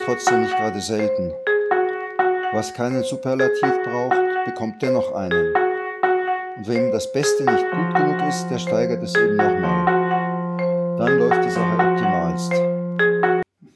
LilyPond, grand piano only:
\new Staff \with { instrumentName = "Grand piano" } { \time 4/4 \key ges \lydian \tempo 4 = 125 r8 ges'8 r2 r8 ges'8 | r8 ges'8 r2 r8 ges'8 | r8 ges'8 r2 r8 ges'8 | r8 ges'8 r2 r8 ges'8 |
r8 ges'8 r2 r8 ges'8 | r8 ges'8 r2 r8 ges'8 | r8 ges'8 r2 r8 ges'8 | }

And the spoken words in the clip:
trotzdem nicht gerade selten. Was keinen Superlativ braucht, bekommt dennoch einen. Und wem das Beste nicht gut genug ist, der steigert es eben nochmal. Dann läuft die Sache optimalst.